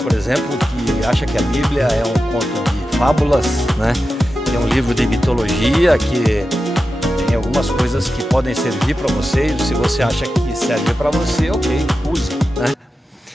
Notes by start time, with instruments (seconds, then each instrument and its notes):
Already playing: analog synth pad F#4 C#5 G#5
0.10 kick, closed hi-hat, shekere
0.25 synth arpeggio sound C#4
0.36 synth stab F#3 B3 C#4 E4 G#4, open hi-hat, shekere
0.51 synth arpeggio sound F#4, shekere
0.61 kick, snare, clap, closed hi-hat, shekere
0.77 synth arpeggio sound C#4, snare
0.87 fm bass F#1, synth stab F#3 B3 C#4 E4 G#4, closed hi-hat, open hi-hat, shekere
1.02 synth arpeggio sound C#4, shekere
1.13 fm bass A#1, synth stab F3 A#3 C4 D#4 G#4, analog synth pad A#4, kick, closed hi-hat, shekere
1.28 synth arpeggio sound F4, snare, closed hi-hat
1.38 synth stab F3 A#3 C4 D#4 G#4, closed hi-hat, open hi-hat, shekere
1.53 fm bass G#1, synth arpeggio sound C4, digital synth lead G#4, shekere
1.64 kick, snare, clap, closed hi-hat, shekere
1.79 fm bass A#2, synth arpeggio sound C4, analog synth pad F5, snare
1.89 fm bass G#1, snare, closed hi-hat, open hi-hat, shekere
1.99 analog synth pad C6
2.05 synth arpeggio sound F4, closed hi-hat, shekere
2.15 digital synth lead F4, kick, closed hi-hat, shekere
2.30 synth arpeggio sound C4, closed hi-hat
2.41 synth stab F3 A#3 C4 D#4 G#4, closed hi-hat, open hi-hat, shekere
2.55 synth arpeggio sound C4, shekere
2.66 kick, snare, clap, closed hi-hat, shekere
2.82 synth arpeggio sound F4
2.92 fm bass A#1, synth stab F3 A#3 C4 D#4 C5, snare, closed hi-hat, open hi-hat, shekere
3.07 synth arpeggio sound C4, shekere
3.18 fm bass C#2, synth stab F#3 B3 C#4 D#4 G#4, analog synth pad C#4, kick, closed hi-hat, shekere
3.33 synth arpeggio sound C#4, digital synth lead F#4, closed hi-hat
3.43 synth stab F#3 B3 C#4 D#4 G#4, digital synth lead F#4, closed hi-hat, open hi-hat, shekere
3.58 fm bass B1, synth arpeggio sound F#4, closed hi-hat, shekere
3.63 analog synth pad G#4
3.69 kick, snare, clap, closed hi-hat, shekere
3.84 fm bass G#1, synth arpeggio sound C#4, closed hi-hat
3.93 fm bass B1, analog synth pad D#5, closed hi-hat, open hi-hat, shekere
4.10 synth arpeggio sound C#4, closed hi-hat, shekere
4.20 kick, closed hi-hat, shekere
4.36 synth arpeggio sound F#4, digital synth lead G#4
4.46 fm bass G#1, synth stab F#3 B3 C#4 D#4 G#4, digital synth lead G#4, synth arpeggio sound B4, open hi-hat, shekere
4.61 synth arpeggio sound D#4, shekere
4.72 kick, snare, clap, closed hi-hat, shekere
4.87 synth arpeggio sound F#4, snare
4.97 fm bass G#1, synth stab F#3 B3 C#4 D#4 G#4, closed hi-hat, open hi-hat, shekere
5.12 fm bass B1, synth arpeggio sound F#4, shekere
5.23 fm bass D#1, synth stab F3 A#3 C#4 D#4 G#4, analog synth pad D#4, kick, closed hi-hat, shekere
5.38 synth arpeggio sound C#4, analog synth pad A#4, snare, closed hi-hat
5.48 synth stab F3 A#3 C#4 D#4 G#4, analog synth pad F5, closed hi-hat, open hi-hat, shekere
5.64 fm bass C#2, synth arpeggio sound C#4, digital synth lead C#5, shekere
5.74 kick, snare, clap, closed hi-hat, shekere
5.89 fm bass D#2, synth arpeggio sound F4, snare
6.00 fm bass C#2, snare, closed hi-hat, open hi-hat, shekere
6.15 synth arpeggio sound C#4, closed hi-hat, shekere
6.25 kick, closed hi-hat, shekere
6.41 synth arpeggio sound C#4, closed hi-hat
6.51 synth stab F3 A#3 C#4 D#4 G#4, closed hi-hat, open hi-hat, shekere
6.65 synth arpeggio sound F4, shekere
6.77 kick, snare, clap, closed hi-hat, shekere
6.92 synth arpeggio sound C#4
7.02 fm bass D#1, synth stab F3 A#3 C#4 D#4 C#5, digital synth lead A#4, snare, closed hi-hat, open hi-hat, shekere
7.18 synth arpeggio sound C#4, shekere
7.28 fm bass F#1, synth stab F#3 B3 C#4 E4 G#4, analog synth pad F#4, kick, closed hi-hat, shekere
7.43 synth arpeggio sound F#4, closed hi-hat
7.54 synth stab F#3 B3 C#4 E4 G#4, closed hi-hat, open hi-hat, shekere
7.66 fm bass E1, synth arpeggio sound C#4, digital synth lead B4, analog synth pad C#5, closed hi-hat, shekere
7.79 digital synth lead B4, kick, snare, clap, closed hi-hat, shekere
7.95 fm bass F#2, synth arpeggio sound C#4
8.05 fm bass E1, closed hi-hat, open hi-hat, shekere
8.20 synth arpeggio sound F#4, analog synth pad G#5, closed hi-hat, shekere
8.31 kick, closed hi-hat, shekere
8.46 synth arpeggio sound C#4
8.56 synth stab F#3 B3 C#4 E4 G#4, open hi-hat, shekere
8.71 synth arpeggio sound C#4, shekere
8.82 kick, snare, clap, closed hi-hat, shekere
8.97 synth arpeggio sound F#4, snare
9.08 fm bass F#1, synth stab F#3 B3 C#4 E4 G#4, closed hi-hat, open hi-hat, shekere
9.23 synth arpeggio sound C#4, shekere
9.33 fm bass A#1, synth stab F3 A#3 C4 D#4 G#4, analog synth pad A#4, kick, closed hi-hat, shekere
9.48 synth arpeggio sound C4, snare, closed hi-hat
9.59 synth stab F3 A#3 C4 D#4 G#4, analog synth pad C6, closed hi-hat, open hi-hat, shekere
9.74 fm bass G#1, synth arpeggio sound F4, digital synth lead G#4, shekere
9.85 kick, snare, clap, closed hi-hat, shekere
10.00 fm bass A#2, synth arpeggio sound C4, snare
10.10 fm bass G#1, analog synth pad F5, snare, closed hi-hat, open hi-hat, shekere
10.25 synth arpeggio sound C4, closed hi-hat, shekere
10.36 digital synth lead F4, kick, closed hi-hat, shekere
10.51 synth arpeggio sound F4, closed hi-hat
10.61 synth stab F3 A#3 C4 D#4 G#4, snare, closed hi-hat, open hi-hat, shekere
10.77 synth arpeggio sound C4, snare, closed hi-hat, shekere
10.87 kick, snare, clap, closed hi-hat, shekere
11.02 synth arpeggio sound C4
11.12 fm bass A#1, synth stab F3 A#3 C4 D#4 C5, snare, closed hi-hat, open hi-hat, shekere
11.21 snare, closed hi-hat
11.27 synth arpeggio sound F4, snare, closed hi-hat, shekere
11.33 snare, closed hi-hat
11.38 fm bass C#2, synth stab F#3 B3 C#4 D#4 G#4, analog synth pad C#4, kick, closed hi-hat, shekere
11.54 synth arpeggio sound C#4, digital synth lead F#4, analog synth pad G#4, closed hi-hat
11.63 synth stab F#3 B3 C#4 D#4 G#4, digital synth lead F#4, closed hi-hat, open hi-hat, shekere
11.78 fm bass B1, synth arpeggio sound C#4, closed hi-hat, shekere
11.89 kick, snare, clap, closed hi-hat, shekere
12.05 fm bass G#1, synth arpeggio sound F#4, closed hi-hat
12.15 fm bass B1, closed hi-hat, open hi-hat, shekere
12.29 synth arpeggio sound C#4, analog synth pad D#5, snare, closed hi-hat, shekere
12.41 kick, closed hi-hat, shekere
12.56 synth arpeggio sound C#4, digital synth lead G#4, closed hi-hat
12.66 digital synth lead G#4, snare, closed hi-hat, open hi-hat, shekere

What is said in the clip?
por exemplo, que ele acha que a Bíblia é um conto de fábulas, né? Que é um livro de mitologia que tem algumas coisas que podem servir para você. Se você acha que serve para você, ok, use, né?